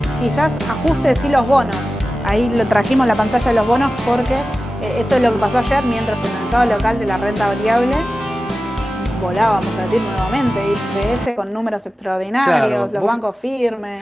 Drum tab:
HH |x-x-x-x-x-x-x-x-|x-x-x-x-x-x-x-x-|x-x-x-x-x-x-x-x-|x-x-x-x-x-x-x-x-|
TB |----x-------x---|----x-------x---|----x-------x---|----x-------x---|
SD |----o-------o---|----o-------o---|----o-------o---|----o-------o---|
T1 |----------------|----------------|----------------|----------------|
T2 |----------------|----------------|----------------|----------------|
FT |----------------|----------------|----------------|----------------|
BD |o-----o-o-----o-|o-------o-----o-|o-------o-----o-|o-------o-----o-|

HH |x-x-x-x---------|
TB |----x-----------|
SD |----o-------oo--|
T1 |--------o-------|
T2 |----------o-----|
FT |---------------o|
BD |o-------o-----o-|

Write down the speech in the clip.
quizás ajuste sí los bonos. Ahí lo trajimos la pantalla de los bonos porque eh, esto es lo que pasó ayer mientras el mercado local de la renta variable volaba, vamos a decir nuevamente, IPF con números extraordinarios, Claro, los vos- bancos firmes.